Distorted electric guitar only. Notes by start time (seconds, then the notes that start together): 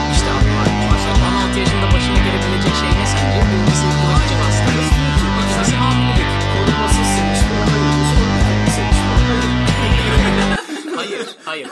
Already playing: D3
0.17 G2
0.42 G#2
0.92 G2
1.16 B2
1.67 G2
1.92 B2
2.17 G2
2.68 D3
2.93 G2
3.44 G#2
3.68 D3
4.17 G#2
4.67 D#3
4.91 D3
5.16 G2
5.66 B2
6.16 G2
6.66 D3
6.92 G2
7.42 G#2
7.67 D3
8.17 G2
8.43 G#2
8.92 G2
9.17 B2
9.66 G2
9.92 B2
10.18 G2